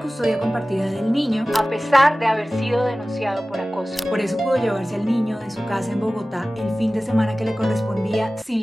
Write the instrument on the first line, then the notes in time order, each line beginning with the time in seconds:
nylon-string guitar
Already playing: D3 A3 C4 F4 C5
0.24 C3 D5
0.41 B2 B3 D4 F#4
0.78 D4
0.95 C#3
1.31 D3
1.46 E3 B3 D4 G#4 C#5
1.82 D4
1.98 E3
2.34 G#4
2.51 A2 C#4 F#4 A4 C#5
2.86 F#4
3.03 A2
3.36 E5
3.54 F#3 C#4 F#4 A#4 E5
3.92 F#4
4.05 F#3 C#5
4.39 F5
4.56 B2 B3 D4 F4
4.90 D4
5.07 C3
5.40 B2
5.56 A#2 A#3 C4 G4
5.91 C4
6.08 C3
6.42 A#2
6.58 A2
7.09 A2
7.46 C5
7.61 A2 B4
7.96 A4
8.10 A2 E5